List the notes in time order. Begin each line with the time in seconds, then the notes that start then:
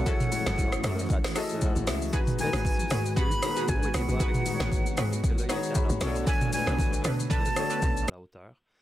Already playing: F#4 F#5
0.06 E3 A3 C#4 E4 F#4 G#4 A4 C#5, kick, low conga, shaker
0.20 mid tom, shaker
0.32 E4 G#4 A4 C#5, open hi-hat, high conga, shaker
0.46 F#1 E4 F#4 A4, cross-stick, snare, shaker
0.58 kick, low conga, shaker
0.72 cross-stick, high conga, shaker
0.84 F#2 E4 F#4 A4, cross-stick, open hi-hat, high conga, low conga, shaker
0.99 shaker
1.10 kick, low conga, shaker
1.24 cross-stick, snare, shaker
1.35 E4 F#4 G#4 A4 D#5 A5, cross-stick, open hi-hat, shaker
1.49 shaker
1.61 F#5, kick, high conga, shaker
1.76 A1, shaker
1.87 C#2 E5, cross-stick, snare, open hi-hat, high conga, shaker
2.02 shaker
2.13 D#3 G#3 B3 D#4 F#4 G#4 B4 G#5, kick, low conga, shaker
2.27 mid tom, shaker
2.39 D#4 F#4 G#4 B4 G#5, open hi-hat, high conga, shaker
2.53 G#1 F#4 G#4 B4, cross-stick, shaker
2.65 kick, low conga, shaker
2.79 shaker
2.90 G#2 F#4 G#4 B4, cross-stick, open hi-hat, high conga, low conga, shaker
3.06 shaker
3.16 F#4 G#4 B4 B5, kick, low conga, shaker
3.31 shaker
3.42 D#4 F#4 G#4 A#4, cross-stick, open hi-hat, shaker
3.51 B4
3.56 F#4 G#4 B4, shaker
3.68 G#1 G#5, kick, high conga, shaker
3.83 shaker
3.94 B1 F#4 G#4 B4 F#5, cross-stick, open hi-hat, high conga, shaker
4.08 G#1, shaker
4.19 D#4 F#4 G#4 B4, kick, low conga, shaker
4.34 mid tom, shaker
4.45 D#4 F#4 G#4 B4, open hi-hat, high conga, shaker
4.54 C#5
4.60 G#1 F#4 G#4 B4, cross-stick, snare, shaker
4.72 kick, low conga, shaker
4.86 shaker
4.97 G#2 F#4 G#4 B4, cross-stick, open hi-hat, high conga, low conga, shaker
5.13 shaker
5.24 kick, low conga, shaker
5.38 shaker
5.49 D#4 F#4 G#4 B4 C#5, cross-stick, open hi-hat, shaker
5.63 shaker
5.75 B5, kick, high conga, shaker
5.89 G#1, shaker
6.00 B1 D3 A3 C#4 F#4 A4 C#5, cross-stick, snare, open hi-hat, high conga, shaker
6.07 D4
6.15 shaker
6.26 D4 A4 B4 G#5, kick, low conga, shaker
6.41 mid tom, shaker
6.52 D4 F#4 A4 B4 G#5, open hi-hat, high conga, shaker
6.66 B1 D4 A4 B4, cross-stick, shaker
6.78 kick, low conga, shaker
6.93 shaker
7.04 B2 D4 A4 B4, cross-stick, open hi-hat, high conga, low conga, shaker
7.20 shaker
7.30 D4 A4 B4 A5, kick, low conga, shaker
7.45 shaker
7.56 D4 F#4 A4 C#5, cross-stick, open hi-hat, shaker
7.70 D4 A4 B4, shaker
7.82 B1, kick, high conga, shaker
7.97 shaker